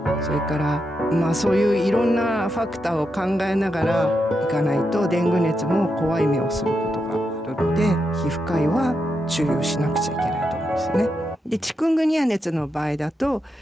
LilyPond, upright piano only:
\new Staff \with { instrumentName = "Upright piano" } { \time 4/4 \key a \major \tempo 4 = 64 << { r1 | r1 | r2 r8 gis''16 fis''16 e''16 cis''8. | } \\ { d,4 <b d' fis'>4 <b d' fis'>4 r4 | a,4 <a cis' e'>4 <a cis' e'>4 r4 | e,4 <gis d' e'>4 <gis d' e'>4 r4 | } >> }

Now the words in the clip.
それからまあそういういろんなファクターを考えながらいかないとデング熱も怖い目をすることがあるので皮膚科医は注意をしなくちゃいけないと思うんですよね。でチクングニア熱の場合だと